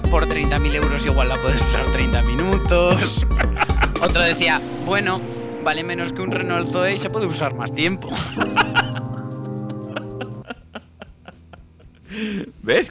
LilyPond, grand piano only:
\new Staff \with { instrumentName = "Grand piano" } { \time 4/4 \key bes \major \tempo 4 = 115 r1 | r1 | <bes, bes c' d' f'>1 | <bes, a c' d' g'>1 |
<aes, bes ces' c' ees' g'>1 | }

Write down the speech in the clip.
por 30.000 euros igual la puedes usar 30 minutos. Otro decía, bueno, vale menos que un Renault Zoe y se puede usar más tiempo. ¿Ves?